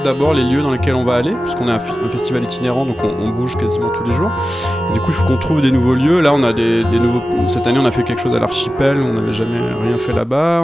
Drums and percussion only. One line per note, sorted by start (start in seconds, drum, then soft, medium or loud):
0.24 tabla tin medium
0.24 tabla ge medium
0.79 tabla tin medium
0.79 tabla ge medium
1.07 tabla na soft
1.34 tabla na medium
1.89 tabla tin medium
2.44 tabla na medium
2.99 tabla na medium
3.26 tabla ke medium
3.54 tabla tin medium
3.54 tabla ge medium
4.09 tabla na medium
4.09 tabla ge medium
4.36 tabla ge soft
4.64 tabla na medium
4.64 tabla ge medium
4.91 tabla ge soft
5.18 tabla tin medium
5.18 tabla ge medium
5.73 tabla tin medium
5.73 tabla ge medium
6.01 tabla na soft
6.29 tabla te medium
6.43 tabla te medium
6.56 tabla ke medium
6.70 tabla te medium
6.83 tabla tin medium
6.83 tabla ge medium
7.38 tabla tin medium
7.38 tabla ge medium
7.66 tabla na soft
7.93 tabla na medium
8.48 tabla tin medium
8.75 tabla na medium
9.02 tabla te medium
9.15 tabla te medium
9.30 tabla ke soft
9.43 tabla te medium
9.56 tabla te medium
9.71 tabla te medium
9.84 tabla ke medium
9.97 tabla te medium
10.12 tabla tin medium
10.12 tabla ge medium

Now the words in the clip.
d'abord les lieux dans lesquels on va aller puisqu'on est un, festival itinérant donc on, on bouge quasiment tous les jours. Et du coup il faut qu'on trouve des nouveaux lieux. Là on a des, des nouveaux cette année on a fait quelque chose à l'archipel on n'avait jamais rien fait là-bas.